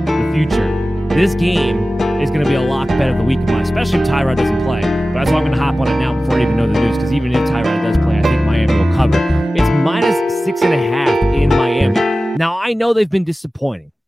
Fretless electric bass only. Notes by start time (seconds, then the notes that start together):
Already playing: D2
0.51 G1
2.90 F1
5.27 C2
7.95 D2
8.84 F2
8.99 D2
9.29 D2
9.59 A1
11.22 G1
11.37 G1
11.80 G2